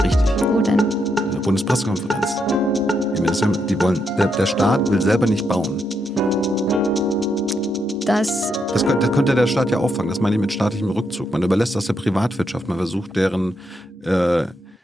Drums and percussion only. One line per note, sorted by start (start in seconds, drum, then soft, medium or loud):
0.00 cross-stick medium
0.00 shaker medium
0.12 kick medium
0.12 shaker medium
0.26 shaker medium
0.38 shaker medium
0.65 shaker medium
0.79 cross-stick medium
0.79 shaker medium
0.91 shaker medium
1.05 shaker soft
1.17 cross-stick medium
1.17 shaker medium
1.32 shaker soft
1.43 shaker medium
1.58 shaker medium
1.70 cross-stick medium
1.70 shaker medium
1.84 shaker soft
1.96 shaker medium
2.10 cross-stick medium
2.10 shaker medium
2.22 cross-stick medium
2.22 shaker medium
2.36 shaker medium
2.49 shaker medium
2.75 shaker medium
2.89 cross-stick medium
2.89 shaker medium
3.01 shaker medium
3.16 shaker soft
3.27 cross-stick medium
3.27 shaker medium
3.42 cross-stick medium
3.42 shaker soft
3.54 shaker medium
3.68 shaker medium
3.80 cross-stick medium
3.80 shaker medium
3.95 shaker soft
4.07 shaker medium
4.21 cross-stick medium
4.21 shaker medium
4.33 shaker medium
4.47 shaker medium
4.59 shaker medium
4.86 shaker medium
5.00 shaker medium
5.12 shaker medium
5.27 shaker soft
5.38 shaker medium
5.53 shaker soft
5.64 shaker medium
5.79 shaker medium
5.91 shaker medium
6.05 shaker soft
6.17 shaker medium
6.32 shaker medium
6.43 shaker medium
6.57 shaker medium
6.70 shaker medium
6.84 shaker soft
6.96 shaker medium
7.11 shaker medium
7.22 shaker medium
7.37 shaker soft
7.48 shaker medium
7.63 shaker soft
7.75 shaker medium
7.89 shaker medium
8.01 shaker medium
8.16 shaker soft
8.27 shaker medium
8.42 shaker medium
8.54 shaker medium
8.68 shaker medium